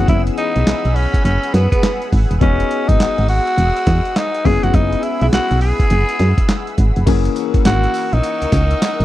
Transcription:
Already playing: grand piano E3 B3 C#4 G#4, analog synth pad G#4 F#5 B5 E6
0.08 fm bass F#1, tenor saxophone E4, kick, closed hi-hat
0.27 closed hi-hat
0.37 tenor saxophone D#4, closed hi-hat
0.56 fm bass B1, closed hi-hat
0.67 snare, clap, closed hi-hat
0.85 fm bass B1, closed hi-hat
0.95 tenor saxophone C#4, open hi-hat
1.14 kick, closed hi-hat
1.25 fm bass F#1, tenor saxophone C#4, closed hi-hat
1.44 closed hi-hat
1.53 fm bass F#2, tenor saxophone B3, snare, closed hi-hat
1.71 tenor saxophone B3, kick, closed hi-hat
1.83 snare, clap, closed hi-hat
2.02 closed hi-hat
2.12 fm bass G#1, kick, open hi-hat
2.31 fm bass D#1, closed hi-hat
2.40 fm bass E1, grand piano B3 D#4 F#4 G#4, tenor saxophone C#4, analog synth pad D#6 E6, kick, closed hi-hat
2.60 closed hi-hat
2.71 closed hi-hat
2.88 fm bass G#1, tenor saxophone D#4, kick, closed hi-hat
3.00 fm bass G#1, snare, clap, closed hi-hat
3.18 fm bass G#1, closed hi-hat
3.28 tenor saxophone F#4, open hi-hat
3.47 closed hi-hat
3.58 fm bass E1, closed hi-hat
3.76 closed hi-hat
3.87 fm bass E2, kick, snare, closed hi-hat
4.05 closed hi-hat
4.16 tenor saxophone D#4, snare, clap, closed hi-hat
4.35 closed hi-hat
4.44 fm bass F#1, grand piano B3 C#4 E4 G#4, analog synth pad G#4 B5 E6, tenor saxophone G#4, kick, open hi-hat
4.63 fm bass F1, tenor saxophone F#4, closed hi-hat
4.74 fm bass F#1, tenor saxophone D#4, kick, closed hi-hat
4.93 closed hi-hat
5.03 tenor saxophone E4, closed hi-hat
5.21 fm bass B1, tenor saxophone E4, closed hi-hat
5.33 tenor saxophone F#4, snare, clap, closed hi-hat
5.51 fm bass B1, closed hi-hat
5.61 tenor saxophone G#4, open hi-hat
5.80 kick, closed hi-hat
5.90 fm bass F#1, closed hi-hat
6.09 closed hi-hat
6.19 fm bass F#2, snare, closed hi-hat
6.38 kick, closed hi-hat
6.49 snare, clap, closed hi-hat
6.67 closed hi-hat
6.78 fm bass G#1, kick, closed hi-hat
6.96 fm bass F1, closed hi-hat
7.06 fm bass F#1, grand piano E3 A#3 C#4 G#4, analog synth pad A#4 F#5 C#6 E6, kick, closed hi-hat, crash, tambourine
7.25 closed hi-hat
7.36 closed hi-hat, tambourine
7.54 fm bass G#1, kick, closed hi-hat
7.65 fm bass G#1, tenor saxophone F#4, snare, clap, closed hi-hat, tambourine
7.84 closed hi-hat
7.94 open hi-hat, tambourine
8.13 fm bass A#1, tenor saxophone D#4, closed hi-hat
8.23 closed hi-hat, tambourine
8.42 fm bass C#2, closed hi-hat
8.52 fm bass C#2, kick, snare, closed hi-hat, tambourine
8.71 closed hi-hat
8.82 snare, clap, closed hi-hat, tambourine
9.00 fm bass G#1, closed hi-hat

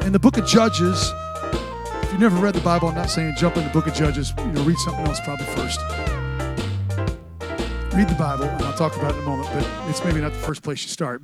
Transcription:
0.01 upright bass C2, kick, closed hi-hat
0.33 upright piano E4 G4 A#4 D5, closed hi-hat
0.39 harmonica D#5
0.52 upright bass G2, snare, closed hi-hat
0.85 upright piano A#4 D5, closed hi-hat
0.93 upright piano E4 G4 A#4 D5
1.02 upright bass E2, kick, closed hi-hat
1.35 upright piano A#4 D5, closed hi-hat
1.39 upright piano E4 G4 A#4, harmonica D#5
1.43 upright piano D5
1.53 upright bass A#1, harmonica C5, kick, snare, closed hi-hat
1.73 harmonica A#4
1.84 upright piano A#4 D5, closed hi-hat
1.91 upright piano E4 G4 A#4 C5, harmonica A4
2.03 upright bass F1, saxophone section D#4 G4 A4, kick, snare, closed hi-hat
2.35 upright piano D#4 G4 A4 C5, closed hi-hat
2.53 upright bass C2, snare, closed hi-hat
2.74 harmonica F5 A5 C6
2.85 upright piano A4 C5, closed hi-hat
2.91 upright piano D#4 A4, harmonica G5
2.96 upright piano G4 D5
3.04 upright bass A1, kick, closed hi-hat
3.08 harmonica F5
3.36 saxophone section D#4 G4 A4, upright piano A4 C5, snare, closed hi-hat
3.45 upright piano D#4 G4 A4 C5
3.55 upright bass D#2, harmonica F5, snare, closed hi-hat
3.75 harmonica D#5
3.87 upright piano A4 C5, closed hi-hat
3.91 upright piano G4, harmonica F5
3.95 upright piano D#4 A4 C5
4.05 upright bass F1, kick, snare, closed hi-hat
4.37 upright piano D#4 G4 A4 D#5, closed hi-hat
4.56 upright bass C2, snare, closed hi-hat
4.75 harmonica C6
4.88 upright piano A4 C5, closed hi-hat
4.93 harmonica G5
4.98 upright piano D#4 G4 A4 C5
5.06 upright bass A1, harmonica F5, kick, closed hi-hat
5.39 upright piano A4 C5, snare, closed hi-hat
5.47 upright piano D#4 G4 A4 C5
5.56 upright bass D#2, harmonica F5, snare, closed hi-hat
5.76 harmonica D#5
5.89 upright piano A4 C5, harmonica F5, snare, closed hi-hat
5.98 upright piano D#4 G4 A4 C5
6.06 upright bass C2, saxophone section D4 E4 A#4, kick, closed hi-hat
6.39 upright piano E4 G4 A#4 D5, closed hi-hat
6.57 upright bass G2, snare, closed hi-hat
6.89 upright piano A#4 D5, closed hi-hat
6.97 upright piano E4 G4 A#4 C5
7.07 upright bass E2, kick, closed hi-hat
7.40 saxophone section D4 E4 A#4, upright piano A#4 D5, snare, closed hi-hat
7.49 upright piano E4 G4 A#4 E5
7.58 upright bass A#1, snare, closed hi-hat
7.91 upright piano A#4 D5, closed hi-hat
7.95 harmonica G5
8.00 upright piano E4 G4 A#4 C5
8.08 upright bass C2, kick, snare, closed hi-hat
8.29 harmonica D#5
8.41 upright piano E4 G4 A#4 D5, closed hi-hat
8.45 harmonica G5
8.59 upright bass G2, harmonica D#5, snare, closed hi-hat
8.79 harmonica C5
8.91 upright piano A#4 D5, closed hi-hat
8.96 upright piano E4 A#4 D5, harmonica A#4
9.00 upright piano G4
9.09 upright bass E2, harmonica C5, kick, closed hi-hat
9.28 harmonica A#4
9.42 harmonica G4, upright piano A#4 D5, snare, closed hi-hat
9.50 upright piano E4 G4 A#4 D5
9.60 upright bass A1, harmonica D#4, kick, snare, closed hi-hat
9.80 harmonica C4
9.92 upright piano A#4 C5, closed hi-hat
10.01 upright piano E4 G4 A#4 D5
10.10 upright bass G1, saxophone section B3 F4 A4, kick, snare, closed hi-hat
10.43 upright piano F4 A4 B4 D5, closed hi-hat

